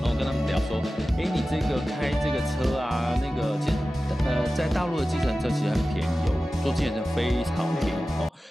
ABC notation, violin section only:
X:1
M:4/4
L:1/16
Q:"Swing 16ths" 1/4=116
K:Dlyd
V:1 name="Violin section"
z16 | [Dd]4 z [Ff] z [Ff]3 z6 | [Dd]4 z [Ff] z [Ee]3 z6 | z16 |]